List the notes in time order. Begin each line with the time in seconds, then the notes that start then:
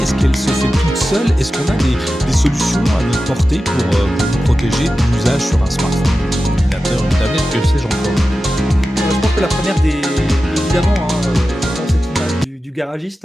Already playing: F3 C4 D#4 G#4 F5, sub drop
0.08 C2 D#4, closed hi-hat, shaker
0.21 F4, kick, closed hi-hat, shaker
0.34 finger snap
0.47 F3 C4 D#4 F4 G#4 D#5, snare, open hi-hat, shaker
0.61 C5, closed hi-hat, shaker
0.74 D#4 A#4, kick, snare, closed hi-hat, shaker
0.86 F3 C4 D#4 G#4, shaker
1.00 F1 C5, open hi-hat, shaker
1.13 F3 C4 D#4 G#4, open hi-hat, shaker
1.27 kick, closed hi-hat, shaker
1.41 shaker
1.53 F3 C4 D#4 G#4 F5, finger snap, open hi-hat, shaker
1.67 G#1 F4, closed hi-hat, shaker
1.80 C4, kick, snare, closed hi-hat, shaker
1.93 D#2 F3 C4 D#4 G#4
2.07 C5, open hi-hat, shaker
2.20 F1 D#4, closed hi-hat, shaker
2.33 A#1 C#4 A#4 G#5, kick, closed hi-hat, shaker
2.46 finger snap
2.60 F3 A#3 C#4 G#4 A#4, open hi-hat, shaker
2.73 F5, closed hi-hat, shaker
2.86 G#4, kick, snare, closed hi-hat, shaker
2.99 F3 A#3 C#4 F4 G#4, shaker
3.13 A#1 F5, open hi-hat, shaker
3.26 F3 A#3 C#4 G#4, closed hi-hat, shaker
3.39 kick, closed hi-hat, shaker
3.53 shaker
3.66 F2 F3 A#3 C#4 G#4 A#5, finger snap, open hi-hat, shaker
3.79 A#4, closed hi-hat, shaker
3.92 F4, kick, snare, closed hi-hat, shaker
4.05 F3 A#3 C#4 G#4
4.19 A#1 F5, open hi-hat, shaker
4.33 F1 G#4, closed hi-hat, shaker
4.46 A#4, kick, closed hi-hat, shaker
4.59 finger snap
4.71 F3 A#3 C#4 G#4 A#4, snare, open hi-hat, shaker
4.86 F5, closed hi-hat, shaker
4.99 G#4, kick, snare, closed hi-hat, shaker
5.11 F3 A#3 C#4 F4 G#4, shaker
5.25 A#1 F5, open hi-hat, shaker
5.38 F3 A#3 C#4 G#4, open hi-hat, shaker
5.52 F1, kick, shaker
5.66 shaker
5.78 F3 A#3 C#4 G#4 A#4, finger snap, open hi-hat, shaker
5.92 G#4, closed hi-hat, shaker
6.05 A#4, kick, snare, closed hi-hat, shaker
6.18 F3 A#3 C#4 G#4
6.32 A#3, open hi-hat, shaker
6.45 G#1 A#4, closed hi-hat, shaker
6.58 F1 D#4 F4 G#4 F5, kick, closed hi-hat, ride, shaker
6.72 finger snap
6.84 F3 C4 D#4 F4 G#4 C5, open hi-hat, ride, shaker
6.98 C5, closed hi-hat, shaker
7.11 D#4 D#5, kick, snare, closed hi-hat, ride, shaker
7.24 F3 C4 D#4 G#4, shaker
7.38 F1 C5, open hi-hat, ride, shaker
7.50 F3 C4 D#4 G#4 A#4, closed hi-hat, shaker
7.64 kick, closed hi-hat, ride, shaker
7.78 shaker
7.90 C2 F3 C4 D#4 G#4 F5, finger snap, open hi-hat, ride, shaker
8.04 F4, closed hi-hat, shaker
8.17 C4, kick, snare, closed hi-hat, ride, shaker
8.30 F3 C4 D#4 G#4
8.44 F1 C5, open hi-hat, ride, shaker
8.57 C2 D#4, closed hi-hat, shaker
8.70 F4 D#5, kick, closed hi-hat, ride, shaker
8.84 finger snap
8.96 F3 C4 D#4 F4 G#4, snare, open hi-hat, ride, shaker
9.11 C5, closed hi-hat, shaker
9.23 D#4 F4, kick, snare, closed hi-hat, ride, shaker
9.36 F3 C4 D#4 G#4, shaker
9.50 F1 G#4 C5, open hi-hat, ride, shaker
9.63 F3 C4 D#4 G#4, open hi-hat, shaker
9.77 kick, closed hi-hat, ride, shaker
9.91 shaker
10.03 F3 C4 D#4 G#4 F5, finger snap, open hi-hat, ride, shaker
10.17 G#1 F4, closed hi-hat, shaker
10.30 C4, kick, snare, closed hi-hat, ride, shaker
10.43 D#2 F3 C4 D#4 G#4
10.56 C5, open hi-hat, ride, shaker
10.70 F1 D#4 G#4, closed hi-hat, shaker
10.83 A#1 A#3 G#4 A#4 C#5, kick, closed hi-hat, ride, shaker
10.96 finger snap
11.09 F3 A#3 C#4 G#4 A#4, open hi-hat, ride, shaker
11.23 F5, closed hi-hat, shaker
11.36 G#4, kick, snare, closed hi-hat, ride, shaker
11.48 F3 A#3 C#4 F4 G#4, shaker
11.62 A#1 F5, open hi-hat, ride, shaker
11.75 F3 A#3 C#4 G#4, closed hi-hat, shaker
11.89 kick, closed hi-hat, ride, shaker
12.03 shaker
12.15 F2 F3 A#3 C#4 G#4 A#5, finger snap, open hi-hat, ride, shaker
12.29 A#4, closed hi-hat, shaker